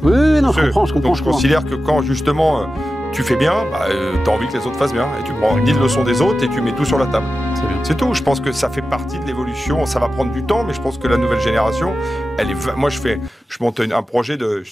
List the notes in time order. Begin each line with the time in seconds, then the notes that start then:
Already playing: G#4
0.02 C#2 C4
0.30 G#4
0.57 C4
0.84 G#4
1.10 C#4
1.38 C#2 C4
1.65 G#4
1.92 C4
2.20 G#4
2.47 C#4 F4
2.75 D#2 C#3 G#3 C#4 F4 G#4
3.03 A#4
3.16 A#4
3.29 C#4 C5
3.58 G#4
3.71 C#5
3.84 C#4 C5
4.11 D#2 C#4 A#4
4.41 A#4
4.52 G#4
4.66 C#4 G4
4.95 G#4
5.22 C#4
5.35 A#4
5.50 G#1 B2 G#3 B3 B4
5.77 G#4
5.92 C#5
6.04 B3 B4
6.31 G#4
6.47 G#4
6.60 C#4 G4
6.87 C#2 C#3 C4 F4
7.15 G#4
7.43 C4
7.71 G#4
7.99 C#4
8.10 F4
8.26 C#2 C4 F4
8.54 F4
8.82 C#4
9.09 G#4
9.38 C#4
9.65 C#2 C4 G4
9.94 F4
10.22 C#4
10.41 G4
10.46 F4 G#4
10.77 C#4
11.02 C#2 C4 C5
11.31 F4
11.60 C#4
11.85 G#4 A#4
12.14 C#4
12.42 C#2 C4 G4
12.71 F4
12.99 C#4